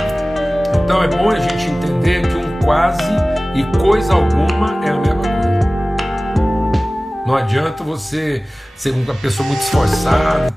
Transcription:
Already playing: F1 F3 D#4 G4 A#4 C5 D#5, downlifter
0.00 A#3 D#4 G4, finger snap
0.18 closed hi-hat
0.36 G4 D5, closed hi-hat
0.73 F1 F3 C4 F4 A4 C5 A5, kick, closed hi-hat
0.92 closed hi-hat
1.10 F3 C4 D4 F4 A4 C5 F5, closed hi-hat
1.30 closed hi-hat
1.49 D4, finger snap, closed hi-hat
1.67 closed hi-hat
1.85 F3 F4 A4 C5, closed hi-hat
2.05 F1, kick, closed hi-hat
2.24 C4 D4 A4, kick, closed hi-hat
2.43 D#1, closed hi-hat
2.61 F1 F5, kick, closed hi-hat
2.98 D#1 C4 A4 D#5, finger snap, closed hi-hat
3.17 F1, kick, closed hi-hat
3.36 A4 G5, closed hi-hat
3.72 G1 G3 A#3 F4 A4 A#4, kick, closed hi-hat
3.92 closed hi-hat
4.10 D2 G3 A#3 F4 A4 A#4, kick, closed hi-hat
4.30 closed hi-hat
4.48 F4, finger snap, closed hi-hat
4.67 closed hi-hat
4.85 G3 F4 A4 A#4, closed hi-hat
5.05 G1, kick, closed hi-hat
5.24 A#3 F4 A4 F5, closed hi-hat
5.42 G2, closed hi-hat
5.61 G1 G5, kick, closed hi-hat
5.98 A#3 F4 A4, finger snap, closed hi-hat
6.18 F1, closed hi-hat
6.35 A1 A2 A3 C4 D#4 G4 C5 A5, kick, closed hi-hat
6.73 kick, snare
7.12 G5
8.23 reverse cymbal
9.37 G5
9.72 F1 F3 D#4 G4 A#4, kick, closed hi-hat, downlifter
9.92 cross-stick, closed hi-hat
10.10 F1 F3 A#3 D#4 G4 A#4 D#5, kick, closed hi-hat
10.30 closed hi-hat

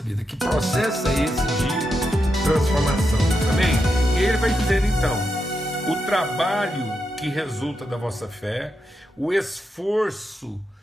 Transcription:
0.40 D3 F#3 B3 F#4 B4 F#5 F#6, closed hi-hat, riser, cabasa
0.51 B1 A3, closed hi-hat, cabasa
0.62 D3 F#3 B3 F#4, open hi-hat
0.73 B1 B3 E5 E6, closed hi-hat, cabasa
0.84 D3 F#3 B3 F#4 B4, closed hi-hat, cabasa
0.95 B3, closed hi-hat, cabasa
1.05 F#1 D3 F#3 A3 B3 F#4 A4 E5 E6, open hi-hat
1.16 B1 A3, closed hi-hat, cabasa
1.27 E3 F#3 B3 F#4, closed hi-hat, cabasa
1.38 E1 E4 F#5 F#6, closed hi-hat, cabasa
1.48 E3 F#3 B3 F#4 B4 E5, open hi-hat
1.59 E1 E4, closed hi-hat, cabasa
1.69 E3 F#3 B3 E4 F#4 A5 A6, closed hi-hat, cabasa
1.81 D4, closed hi-hat, cabasa
1.91 E1 E3 F#3 B3 F#4, open hi-hat
2.02 E1 E4 A5 A6, closed hi-hat, cabasa
2.12 D3 G3 B3 G4, kick, closed hi-hat, cabasa
2.23 G1 G3, closed hi-hat, cabasa
2.34 D3 G3 B3 G4 B5 B6, open hi-hat
2.45 G1 F#3, closed hi-hat, cabasa
2.55 D3 G3 A3 B3 G4 A4, kick, closed hi-hat, cabasa
2.66 G3 B5 B6, closed hi-hat, cabasa
2.77 G2 D3 G3 B3 G4, open hi-hat
2.87 G1 G3, closed hi-hat, cabasa
2.98 C#3 E3 A3 E4 B5 B6, kick, closed hi-hat, cabasa
3.09 A1 G3, closed hi-hat, cabasa
3.20 C#3 E3 A3 E4, kick, open hi-hat
3.30 A1 A3 F#5 F#6, closed hi-hat, cabasa
3.41 C#3 E3 A3 E4 A4, kick, closed hi-hat, cabasa
3.52 A3, kick, closed hi-hat, cabasa
3.63 A1 C#3 E3 A3 E4 F#5 F#6, kick, open hi-hat
3.73 A1 G3, kick, closed hi-hat, cabasa
3.84 B1 D3 F#3 B3 F#4 B4 F#5 F#6, kick, crash
4.48 snare
4.59 snare
4.70 kick

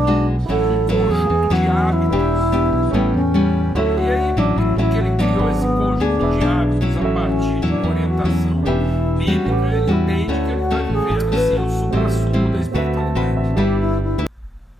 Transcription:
Already playing: B1 B2 D4 E4 G#4 D5 F#5
0.07 G#3 D4 F#4
0.46 A1 A2 F#3 A3 C#4 E4 C#5
0.50 E4 A4 F#5
0.89 F#3 C#4 E4 A4
1.09 E2 G#4
1.30 E2 E3
1.50 E2 F#3 C#4 E4 F#4
1.92 E4
2.09 E1 E3 B3 D4 E4 G4 B4 D5
2.15 G5
2.52 B3 D4 G4
2.73 B1
2.91 A1 A2 G3 B3 C#4 A4 B4
2.97 G5
3.14 E2 C#4
3.34 G3 B3 C#4
3.75 D2 D3 F#3 C#4 E4 F#4 A4 C#5 E5
3.97 F#4
4.36 A1 F#3 C#4 D4 E4
4.56 A1 A2 E4
4.76 A1 F#3 C#4 E4 F#4 C#5 E5
5.00 F#4
5.19 F#3 B3 D4
5.35 G#1 D4 G#4 B4
5.39 G#2 F#5
5.61 B3
5.99 D2 B3 D4 G#4
6.17 E1 E3 D4 G#4
6.22 B4 E5
6.40 B1 B3 D4 G#4
6.81 F#3 C#4 E4
6.99 A1 A2 C#4 F#4
7.03 A4 E5
7.25 C#4
7.62 E2 F#3 C#4 E4
7.68 D4
7.83 E2 E3
7.90 E4
8.08 F#4
8.24 E2 F#3 C#4 E4
8.30 C#4
8.63 E1 E3 B3 D4 G4 B4
8.68 E5
8.89 E4
9.26 E2 G3 C#4 F#4
9.45 A1 A2 C#4 B4
9.50 G4 F#5
9.70 A4
9.87 E2 G3 C#4 E4 F#4
10.28 D2 D3 A3 C#4 F#4 A4 C#5
10.32 F#5
10.53 F#4
10.71 A3 C#4 F#4
10.90 A1 G#4
11.10 A1 A2
11.15 A4
11.32 A3 C#4 F#4
11.36 B4
11.52 A1
11.57 F#4
11.91 A1 A2 G3 C4 E4 G4
11.95 A4 E5
12.33 G3 C4 E4
12.54 E2
12.72 D2 D3 C4 F#4 B4
12.78 E5
12.96 A5
13.15 A1 C4 F#4 B4 F#5
13.37 E5
13.54 G1 G3 D4 E4 G4 B4
13.59 G4 E5
13.80 E4
14.03 E4
14.18 D2 D4 E4 B4

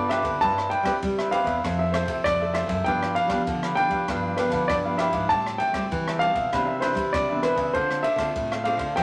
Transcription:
Already playing: G2 D3 B3 F4 A4
0.09 F4 G4 B4 D5 E5, cross-stick, ride
0.22 D3 C4 G4 B4 D5, kick, ride
0.41 G2 G3 G4 B4 C5 E5 A5, kick, ride
0.58 cross-stick
0.70 G4 B4 C5 E5 G5, ride
0.83 G3 C4 E4 G4 B4 C5 E5, kick, cross-stick, ride
1.03 G3, kick, ride
1.18 B4 C5 E5, cross-stick
1.31 C4 E4 G4 B4 C5 E5 F5, ride
1.44 E2 B4 C5 E5, kick, ride
1.64 F2 F3 C4 E4 F4 A4 C5 E5, kick, cross-stick, ride
1.79 E5
1.92 C4 E4 F4 A4 C5 E5, cross-stick, ride
2.05 C3 C5 E5, kick, ride
2.09 A4
2.24 F2 C3 D5, kick, cross-stick, ride
2.41 C4 E4 A4 C5 E5
2.54 F4 A4 C5 E5, cross-stick, ride
2.66 F#2 C5 E5, kick, ride
2.71 A4
2.84 G2 F3 B3 D4 E4 G4 B4 F5 G5, kick, ride
3.03 cross-stick
3.15 D4 G4 B4 F5, ride
3.28 F3 G3 B3 D4 G4 B4 F5, kick, cross-stick, ride
3.47 D3, kick, ride
3.62 G4 B4 F5, cross-stick
3.75 F3 B3 D4 E4 G4 B4 F5 G5, ride
3.88 G3 B4 F5, kick, ride
3.93 G4
4.08 G2 F3 B3 D4 E4 G4 B4 F5, kick, cross-stick, ride
4.37 F3 B3 D4 E4 G4 B4 F5, cross-stick, ride
4.49 D3 B4 F5, kick, ride
4.54 G4
4.68 G2 D3 D5, kick, cross-stick, ride
4.85 F3 B3 E4 G4 B4 F5
4.98 D4 G4 B4 E5 F5, cross-stick, ride
5.11 G#2 B4 F5, kick, ride
5.15 G4
5.29 A2 G3 C4 E4 G4 C5 E5 A5, kick, ride
5.46 cross-stick
5.58 G4 C5 E5 G5 A5, ride
5.72 G3 A3 C4 E4 G4 C5 E5 A5, kick, cross-stick, ride
5.91 E3, kick, ride
6.07 C5 E5 A5, cross-stick
6.19 G3 C4 E4 G4 C5 E5 F5 A5, ride
6.33 B2 C5 E5 A5, kick, ride
6.52 C3 E3 B3 D4 E4 B4 C5 E5, kick, cross-stick, ride
6.67 E5
6.80 E3 D4 E4 B4 C5 E5, cross-stick, ride
6.94 G3 B4 C5 E5, kick, ride
7.13 G2 C3 D5, kick, cross-stick, ride
7.29 E3 B3 D4 B4 C5 E5
7.43 E4 B4 C5 E5, cross-stick, ride
7.55 C#3 B4 C5 E5, kick, ride
7.73 D3 C4 D4 F4 A4 C5 F5, kick, ride
7.91 cross-stick
8.03 D4 A4 C5 E5 F5, ride
8.16 D3 C4 D4 F4 A4 C5 F5, kick, cross-stick, ride
8.20 A4
8.36 A2, kick, ride
8.51 A4 C5 F5, cross-stick
8.64 C4 D4 F4 A4 C5 F5, ride
8.77 D3 A4 C5 F5, kick, ride
8.96 F3 C4 E4 F4 A4 C5 E5 G5, kick, cross-stick, ride

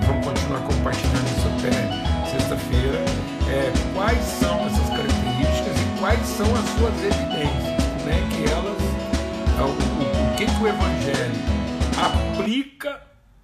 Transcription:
0.02 E2 B2 E3 G#3 B3 E4 E5, kick, closed hi-hat
0.21 E2 B2 E3 G#3 B3 E4 C#5, muted upright bass stroke, snare, closed hi-hat
0.35 D#2 E2 C#3 E3 G#3 B3 E4 B4, snare, closed hi-hat
0.54 E2 C#3 E3 G#3 B3 E4, closed hi-hat
0.69 C#2 E2 B2 D3 E3 G#3 B3 E4, kick, snare
0.88 E2 D3 E3 G#3 B3 E4, muted upright bass stroke
0.92 snare
1.03 D#2 E2 C#3 E3 G#3 B3 E4, kick, snare
1.15 snare
1.22 E2 C#3 E3 G#3 B3 E4, muted upright bass stroke, snare
1.37 E2 B2 E3 G#3 B3 E4, kick, crash
1.56 E2 B2 E3 G#3 B3 E4, snare, ride
1.70 E2 G#2 C#3 E3 G#3 B3 E4 E5, snare, ride
1.90 E2 C#3 E3 G#3 B3 E4 F#5, muted upright bass stroke, ride
2.04 E2 B2 D3 E3 G#3 B3 E4 G#5, kick, ride
2.23 E2 D3 E3 G#3 B3 E4 E5, ride
2.38 C#2 E2 C#3 E3 G#3 B3 E4, kick, snare, ride
2.58 E2 C#3 E3 G#3 B3 E4, snare, ride
2.72 B1 E2 B2 E3 G#3 B3 E4 B4, kick, ride
2.92 E2 B2 E3 G#3 B3 E4 C#5, ride
3.05 F#1 E2 C#3 E3 G#3 B3 E4 B4, snare, ride
3.25 E2 C#3 E3 G#3 B3 E4, ride
3.39 G#1 E2 B2 D3 E3 G#3 B3 E4, kick, ride
3.59 E2 D3 E3 G#3 B3 E4, muted upright bass stroke, ride
3.73 A1 E2 C#3 E3 G#3 B3 E4, kick, snare, ride
3.92 E2 C#3 E3 G#3 B3 E4, muted upright bass stroke, ride
4.06 B1 B2 D#3 F#3 A3 B3 F#4, kick, snare, ride
4.26 B2 F#3 A3 B3 F#4, muted upright bass stroke, snare, ride
4.40 C#2 B2 D#3 G#3 A3 B3 F#4 D#5, snare, ride
4.60 B2 G#3 B3 F#4 F#5, muted upright bass stroke, ride
4.64 A3
4.74 D#2 B2 D#3 A3 B3 F#4 G#5, kick, ride
4.92 B2 A3 F#4 F#5, muted upright bass stroke, ride
4.96 A3 B3
5.08 E2 B2 D#3 G#3 A3 B3 F#4, kick, snare, ride
5.26 B2 G#3 B3 F#4 F#5, ride
5.31 A3
5.41 D#2 B2 D#3 F#3 A3 B3 F#4 D#5, kick, snare, ride
5.61 B2 F#3 A3 B3 F#4 C#5, ride
5.75 F#2 B2 D#3 G#3 A3 B3 F#4 D#5, snare, ride
5.95 B2 G#3 B3 F#4, muted upright bass stroke, ride
5.99 A3
6.10 A2 B2 D#3 A3 B3 F#4, kick, ride
6.29 B2 A3 B3 F#4, muted upright bass stroke, ride
6.33 A3
6.43 F#2 B2 D#3 G#3 A3 B3 F#4, kick, snare
6.55 snare
6.63 B2 G#3 A3 B3 F#4, snare
6.77 E2 B2 E3 G#3 B3 E4, kick, ride
6.97 E2 B2 E3 G#3 B3 E4, ride
7.10 D#2 E2 C#3 E3 G#3 B3 E5, snare, ride
7.14 E4
7.30 E2 C#3 E3 G#3 B3 E4 F#5, ride
7.44 C#2 E2 B2 D3 E3 G#3 B3 E4 G#5, kick, ride
7.64 E2 D3 E3 G#3 B3 E4 E5, muted upright bass stroke, ride
7.77 B1 E2 C#3 E3 G#3 B3 E4, kick, snare, ride
7.97 E2 C#3 E3 G#3 B3 E4, snare, ride
8.12 A1 A2 E3 A3 C#4 E4 B4, kick, ride
8.31 A2 E3 A3 C#4 E4 C#5, muted upright bass stroke, snare, ride
8.45 B1 A2 E3 F#3 A3 C#4 E4 B4, snare, ride
8.64 A2 F#3 A3 C#4 E4, muted upright bass stroke, ride
8.79 C#2 A2 E3 G3 A3 C#4 E4, kick, ride
8.98 A2 G3 A3 C#4 E4, ride
9.12 A1 A2 E3 F#3 A3 C#4 E4, kick, snare, ride
9.32 A2 F#3 A3 C#4 E4, muted upright bass stroke, ride
9.46 B1 B2 D#3 F#3 A3 B3 F#4, kick, ride
9.66 B2 F#3 A3 B3 F#4, ride
9.79 C2 B2 D#3 G#3 A3 B3 F#4, snare, ride
9.98 B2 G#3 A3 B3 F#4 C#5, muted upright bass stroke, ride
10.13 C#2 B2 D#3 A3 B3 F#4 D#5, kick, snare, ride
10.32 B2 A3 B3 F#4 F#5, ride
10.46 D#2 B2 D#3 G#3 A3 B3 F#4 G#5, kick, snare, ride
10.65 B2 G#3 A3 B3 F#4 F#5, muted upright bass stroke, ride
10.80 E2 B2 E3 G#3 B3 E4 E5, kick, snare, ride
10.99 E2 B2 E3 G#3 B3 E4 C#5, muted upright bass stroke, snare, ride
11.13 E2 F#2 C#3 E3 G#3 B3 E4 B4, snare, ride
11.32 E2 C#3 E3 G#3 B3 E4, muted upright bass stroke, ride
11.47 E2 G#2 B2 D3 E3 G#3 B3 E4, kick, ride
11.66 E2 D3 E3 G#3 B3 E4, muted upright bass stroke, ride
11.79 E2 B2 C#3 E3 G#3 B3 E4, kick, snare
11.92 snare
11.99 E2 C#3 E3 G#3 B3 E4 F#5, muted upright bass stroke, snare
12.13 A2 E3 A3 C#4 E4 E5, kick, crash
12.32 A3 C#4 E4 E5, muted upright bass stroke, ride

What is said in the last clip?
vamos continuar compartilhando isso até sexta-feira. É, quais são essas características e quais são as suas evidências? Como é que elas é, o, o, o que, que o Evangelho aplica,